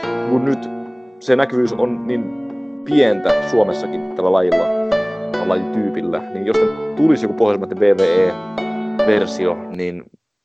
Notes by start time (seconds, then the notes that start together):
0.03 A#1 A#2 A#4
0.47 F#4
0.86 muted steel-string acoustic guitar stroke
1.27 A#3
1.65 C#2 A#2
2.09 C#4
2.50 muted steel-string acoustic guitar stroke
2.91 F#4
3.28 D2 D5
3.71 F#4
4.10 muted steel-string acoustic guitar stroke
4.52 A3 E5
4.91 A1 A2 D5
5.33 F#4 B4
5.74 muted steel-string acoustic guitar stroke
6.15 F#4
6.54 D2 A4
6.97 F#4
7.37 muted steel-string acoustic guitar stroke
7.77 G3
7.98 A3
8.17 A1 A2
8.58 F#4 F#5
8.99 F#2 D5
9.41 G2